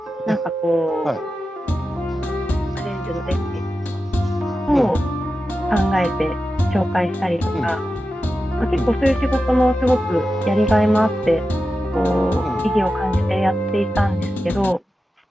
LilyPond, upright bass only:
\new Staff \with { instrumentName = "Upright bass" } { \clef bass \time 6/8 \tempo 4. = 73 r2. | c,4. c,4. | g,4. g,4 c,8 | c,4. c,4. |
g,4. g,4 c,8 | c,4. c,4. | g,4. g,4 c,8 | c,4. c,4. |
g,4. g,4 c,8 | }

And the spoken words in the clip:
なんかこう、はい、アレンジのレシピとかを考えて紹介したりとか、まあ、結構そういう仕事もすごくやりがいもあって、こう、意義を感じてやっていたんですけど、